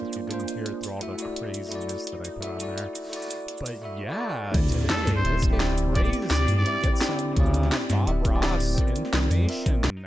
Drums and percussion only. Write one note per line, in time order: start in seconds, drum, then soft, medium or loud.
0.13 closed hi-hat medium
0.13 cabasa medium
0.31 closed hi-hat medium
0.40 cabasa soft
0.48 closed hi-hat medium
0.48 cabasa medium
0.66 closed hi-hat medium
0.83 open hi-hat medium
0.83 cabasa medium
1.01 closed hi-hat medium
1.19 closed hi-hat medium
1.19 cabasa medium
1.36 closed hi-hat medium
1.54 closed hi-hat medium
1.54 cabasa medium
1.72 closed hi-hat medium
1.81 cabasa soft
1.89 closed hi-hat medium
1.89 cabasa medium
2.07 closed hi-hat loud
2.25 closed hi-hat medium
2.25 cabasa medium
2.42 closed hi-hat loud
2.60 closed hi-hat medium
2.60 cabasa medium
2.78 closed hi-hat loud
2.95 closed hi-hat medium
2.95 cabasa medium
3.13 closed hi-hat loud
3.22 cabasa soft
3.31 closed hi-hat medium
3.31 cabasa medium
3.48 closed hi-hat loud
3.58 cabasa soft
3.66 open hi-hat medium
3.66 cabasa medium
4.54 kick loud
4.54 closed hi-hat loud
4.54 crash loud
4.64 cabasa soft
4.72 closed hi-hat medium
4.72 cabasa medium
4.81 snare soft
4.90 snare loud
4.90 closed hi-hat loud
5.07 snare medium
5.07 closed hi-hat medium
5.07 cabasa medium
5.25 closed hi-hat loud
5.42 kick loud
5.42 closed hi-hat medium
5.42 cabasa medium
5.60 snare loud
5.60 closed hi-hat loud
5.78 closed hi-hat medium
5.78 cabasa medium
5.95 kick loud
5.95 closed hi-hat medium
6.05 cabasa soft
6.13 closed hi-hat medium
6.13 cabasa medium
6.22 snare soft
6.31 snare loud
6.31 closed hi-hat medium
6.48 open hi-hat medium
6.48 cabasa medium
6.66 closed hi-hat medium
6.84 kick loud
6.84 closed hi-hat medium
6.84 cabasa medium
7.01 snare loud
7.01 closed hi-hat medium
7.19 closed hi-hat medium
7.19 cabasa medium
7.36 kick loud
7.36 closed hi-hat medium
7.46 cabasa soft
7.54 closed hi-hat medium
7.54 cabasa medium
7.63 snare soft
7.72 snare loud
7.72 closed hi-hat medium
7.90 snare medium
7.90 closed hi-hat medium
7.90 cabasa medium
8.07 closed hi-hat medium
8.25 kick loud
8.25 closed hi-hat medium
8.25 cabasa medium
8.43 snare loud
8.43 closed hi-hat medium
8.60 closed hi-hat medium
8.60 cabasa medium
8.78 kick loud
8.78 closed hi-hat medium
8.87 cabasa soft
8.96 closed hi-hat medium
8.96 cabasa medium
9.05 snare soft
9.13 snare loud
9.13 closed hi-hat medium
9.31 open hi-hat medium
9.31 cabasa medium
9.49 closed hi-hat medium
9.66 kick loud
9.66 closed hi-hat medium
9.66 cabasa medium
9.84 snare loud
9.84 closed hi-hat medium